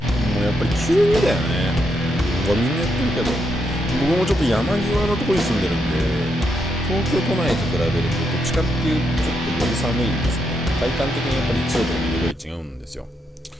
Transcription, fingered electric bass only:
0.08 B1
1.13 C2
2.19 E1
2.83 G1
3.26 B1
4.31 C2
4.94 D2
5.36 B1
6.43 E1
7.48 G1
8.54 B1
9.60 C2
10.67 E1
11.30 G1
11.73 B1

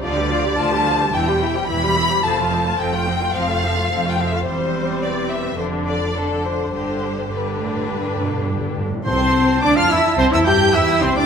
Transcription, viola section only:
0.03 F3 F4
0.16 G3 G4
0.30 F3 F4
0.44 G3 G4
0.57 F3 F4
0.72 G3 G4
0.86 F3 F4
1.00 G3 G4
1.14 E3 E4
1.28 G3 G4
1.42 E3 E4
1.55 G3 G4
1.70 E3 E4
1.83 G3 G4
1.96 E3 E4
2.11 G3 G4
2.24 F3 C4
2.37 A3 F4
2.51 F3 C4
2.66 A3 F4
2.79 F3 C4
2.92 A3 F4
3.07 F3 C4
3.21 A3 F4
3.35 F3 C4
3.48 A3 F4
3.63 F3 C4
3.77 A3 F4
3.91 F3 C4
4.06 A3 F4
4.18 F3 C4
4.33 A3 F4
4.46 G3 C4
5.58 D3 D4
6.15 D3 D4
6.73 D3 D4
7.32 D3 D4
9.06 C4
9.63 D4
9.77 F4
9.91 E4
10.18 C4
10.32 E4
10.45 G4
10.74 E4
11.03 C4
11.17 D4

